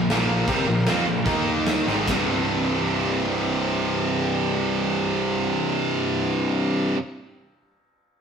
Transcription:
0.00 2.05 A#3 medium
0.00 2.05 F4 medium
0.00 1.24 A#4 loud
0.10 0.45 A#1 medium
0.10 0.47 A#2 loud
0.10 0.47 F3 loud
0.10 0.47 A#3 loud
0.10 snare loud
0.10 china medium
0.47 0.66 C2 loud
0.47 0.66 C3 loud
0.47 0.66 G3 loud
0.47 0.67 C4 loud
0.47 kick loud
0.47 china medium
0.67 0.85 A#1 medium
0.67 0.82 A#2 medium
0.67 0.82 F3 medium
0.86 1.04 F2 loud
0.86 1.05 F3 loud
0.86 1.05 C4 loud
0.86 1.06 F4 loud
0.86 snare loud
0.86 china medium
1.05 1.24 A#1 medium
1.05 1.21 A#2 medium
1.05 1.22 F3 medium
1.25 1.82 D#2 loud
1.25 1.86 D#3 loud
1.25 1.86 D#3 medium
1.25 1.86 A#3 loud
1.25 1.86 D#4 loud
1.25 1.86 D#5 medium
1.25 kick loud
1.25 china medium
1.67 snare loud
1.67 china medium
1.86 2.06 G#1 loud
1.86 2.06 G#2 medium
1.86 2.07 D#3 loud
1.86 2.07 G#3 loud
1.86 snare medium
2.06 6.91 C1 medium
2.06 6.95 C2 medium
2.06 6.96 G2 loud
2.06 6.21 C4 medium
2.06 6.21 G4 medium
2.06 6.21 D5 medium
2.06 6.21 D#5 medium
2.06 kick loud
2.06 snare loud
2.06 ride bell medium
2.10 6.97 C3 loud

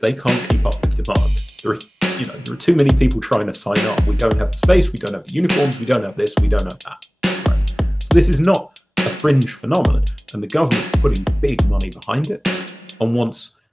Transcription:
0.07 closed hi-hat medium
0.28 snare loud
0.28 clap medium
0.28 closed hi-hat medium
0.50 kick loud
0.50 closed hi-hat medium
0.72 closed hi-hat medium
0.83 kick medium
0.83 closed hi-hat soft
1.05 closed hi-hat medium
1.15 kick loud
1.15 closed hi-hat medium
1.15 crash medium
1.37 closed hi-hat medium
1.49 closed hi-hat soft
1.59 closed hi-hat medium
1.81 closed hi-hat medium
2.02 snare loud
2.02 clap medium
2.02 closed hi-hat medium
2.24 closed hi-hat medium
2.46 closed hi-hat medium
2.79 closed hi-hat medium
2.89 kick loud
2.89 closed hi-hat medium
3.11 closed hi-hat medium
3.23 closed hi-hat soft
3.33 closed hi-hat medium
3.54 closed hi-hat medium
3.76 snare loud
3.76 clap loud
3.76 closed hi-hat medium
3.98 kick loud
3.98 closed hi-hat medium
4.20 closed hi-hat medium
4.31 kick medium
4.53 closed hi-hat medium
4.63 kick loud
4.63 closed hi-hat medium
4.85 closed hi-hat medium
4.96 closed hi-hat soft
5.07 closed hi-hat medium
5.28 closed hi-hat medium
5.50 snare loud
5.50 clap medium
5.50 closed hi-hat medium
5.72 closed hi-hat medium
5.94 closed hi-hat medium
6.27 closed hi-hat medium
6.37 kick loud
6.37 closed hi-hat medium
6.59 closed hi-hat soft
6.70 closed hi-hat soft
6.81 closed hi-hat medium
7.02 closed hi-hat medium
7.24 snare loud
7.24 clap medium
7.24 closed hi-hat medium
7.46 kick loud
7.46 closed hi-hat medium
7.68 closed hi-hat medium
7.79 kick medium
8.01 closed hi-hat medium
8.11 kick loud
8.11 closed hi-hat medium
8.33 closed hi-hat medium
8.44 closed hi-hat soft
8.54 closed hi-hat medium
8.76 closed hi-hat medium
8.98 snare loud
8.98 clap medium
8.98 closed hi-hat medium
9.20 closed hi-hat medium
9.41 closed hi-hat medium
9.75 closed hi-hat medium
9.85 kick loud
9.85 closed hi-hat medium
10.07 closed hi-hat medium
10.18 closed hi-hat soft
10.28 closed hi-hat medium
10.50 closed hi-hat medium
10.72 snare loud
10.72 clap medium
10.72 closed hi-hat medium
10.94 kick loud
10.94 closed hi-hat medium
11.15 closed hi-hat medium
11.27 kick medium
11.49 closed hi-hat medium
11.59 kick loud
11.59 closed hi-hat medium
11.81 closed hi-hat medium
11.92 closed hi-hat soft
12.02 closed hi-hat medium
12.24 closed hi-hat medium
12.46 snare loud
12.46 clap medium
12.46 closed hi-hat medium
12.68 closed hi-hat medium
12.89 closed hi-hat medium

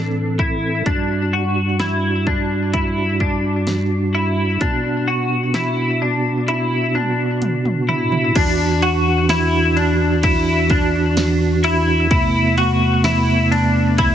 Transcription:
0.00 0.82 A2 medium
0.00 0.82 E3 medium
0.00 0.82 C4 medium
0.00 0.39 D4 medium
0.00 0.84 A4 medium
0.39 0.86 E4 medium
0.39 kick medium
0.86 4.57 G2 medium
0.86 4.57 G3 soft
0.86 8.32 D4 soft
0.86 1.33 D4 medium
0.86 4.57 F#4 medium
0.86 kick loud
0.86 closed hi-hat medium
1.33 1.79 F#4 medium
1.80 2.27 E4 medium
1.80 snare medium
1.80 closed hi-hat medium
2.27 2.74 D4 medium
2.27 kick medium
2.73 3.20 E4 medium
2.73 kick medium
2.73 closed hi-hat medium
3.20 4.14 D4 medium
3.20 kick medium
3.67 snare medium
3.67 closed hi-hat medium
4.15 4.61 E4 medium
4.61 8.32 B2 medium
4.61 8.33 B3 medium
4.61 5.08 D4 medium
4.61 8.33 F#4 medium
4.61 kick medium
4.61 closed hi-hat medium
5.08 5.54 F#4 medium
5.54 6.02 E4 medium
5.54 snare loud
5.54 closed hi-hat medium
6.02 6.48 D4 medium
6.48 6.95 E4 medium
6.48 closed hi-hat medium
6.48 high tom soft
6.95 7.89 D4 medium
6.95 mid tom medium
7.42 closed hi-hat medium
7.42 mid tom medium
7.65 mid tom medium
7.89 8.36 E4 medium
7.89 floor tom medium
8.12 floor tom medium
8.35 14.14 E2 medium
8.35 12.07 E3 medium
8.35 8.83 D4 medium
8.35 12.07 D4 medium
8.35 12.07 F#4 medium
8.35 kick loud
8.35 crash medium
8.35 ride medium
8.82 9.29 F#4 medium
8.82 ride soft
9.29 9.77 E4 medium
9.29 snare loud
9.29 ride medium
9.29 tambourine medium
9.76 10.23 D4 medium
9.76 ride soft
10.23 10.70 E4 medium
10.23 kick medium
10.23 ride medium
10.70 11.64 D4 medium
10.70 kick medium
10.70 ride soft
11.17 snare loud
11.17 ride medium
11.17 tambourine medium
11.64 12.10 E4 medium
11.64 ride medium
12.11 14.14 C3 medium
12.11 14.14 A3 medium
12.11 14.14 B3 medium
12.11 12.57 E4 medium
12.11 kick loud
12.11 ride medium
12.58 13.04 F#4 medium
12.58 ride soft
13.04 13.52 E4 medium
13.04 snare loud
13.04 ride medium
13.04 tambourine medium
13.51 13.98 D4 medium
13.51 ride soft
13.98 14.14 E4 medium
13.98 kick medium
13.98 ride medium

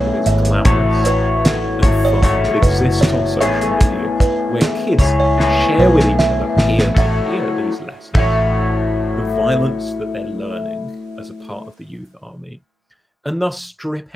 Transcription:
0.00 0.10 B1 medium
0.00 0.65 A3 medium
0.00 0.64 B3 medium
0.00 0.20 C#4 medium
0.00 0.21 E4 medium
0.00 0.64 E4 medium
0.00 0.22 G#4 medium
0.00 0.65 G#4 medium
0.00 0.23 B4 medium
0.00 0.66 C#5 medium
0.26 0.58 G#1 medium
0.26 0.45 E5 medium
0.26 closed hi-hat medium
0.45 closed hi-hat soft
0.65 1.80 A1 loud
0.65 1.05 A3 medium
0.65 1.05 E4 medium
0.65 1.04 F#4 medium
0.65 1.03 C#5 medium
0.65 kick loud
0.65 closed hi-hat medium
1.04 1.84 E4 soft
1.04 1.83 F#4 soft
1.04 1.24 B4 medium
1.04 1.82 C#5 medium
1.04 closed hi-hat medium
1.45 1.63 A4 medium
1.45 snare loud
1.45 closed hi-hat medium
1.82 2.46 G#1 medium
1.82 2.22 E4 soft
1.82 2.23 F#4 soft
1.82 2.23 C#5 medium
1.82 kick medium
1.82 closed hi-hat medium
2.05 2.23 C#5 medium
2.23 3.41 A3 medium
2.23 3.42 E4 medium
2.23 3.41 F#4 medium
2.23 3.40 C#5 medium
2.23 kick medium
2.23 closed hi-hat medium
2.44 snare soft
2.62 3.42 F#1 medium
2.62 3.00 B4 medium
2.62 kick medium
2.62 closed hi-hat medium
3.01 3.20 C#5 medium
3.01 snare loud
3.01 closed hi-hat medium
3.41 4.68 A1 medium
3.41 5.04 A3 medium
3.41 5.00 B3 medium
3.41 5.01 E4 medium
3.41 5.00 G#4 medium
3.41 4.99 C#5 medium
3.41 3.60 E5 medium
3.41 closed hi-hat medium
3.61 closed hi-hat soft
3.81 kick loud
3.81 closed hi-hat medium
4.20 4.39 B4 medium
4.20 kick medium
4.20 closed hi-hat medium
4.61 4.79 G#4 medium
4.61 snare medium
4.61 closed hi-hat medium
4.99 5.62 C#2 medium
4.99 5.38 E4 soft
4.99 5.39 G#4 soft
4.99 5.39 C#5 soft
4.99 kick medium
4.99 closed hi-hat medium
5.20 5.38 C#5 medium
5.38 6.95 A3 medium
5.38 6.94 B3 medium
5.38 6.97 E4 medium
5.38 6.97 G#4 medium
5.38 7.00 C#5 medium
5.38 snare soft
5.78 6.42 B1 medium
5.78 6.17 B4 medium
6.00 snare medium
6.19 6.37 E5 medium
6.19 snare medium
6.57 6.89 A1 medium
6.57 6.76 E5 medium
6.57 snare medium
6.79 snare medium
6.95 7.19 A1 medium
6.95 7.72 A3 medium
6.95 7.72 E4 medium
6.95 7.72 F#4 medium
6.95 7.20 E5 medium
6.95 kick medium
6.95 ride medium
7.00 7.72 C#5 medium
8.14 11.59 A1 medium
8.14 11.64 A3 medium
8.14 11.66 E4 medium
8.14 11.67 F#4 medium
8.14 9.31 E5 medium
8.14 kick medium
8.14 ride medium
8.19 11.69 C#5 medium

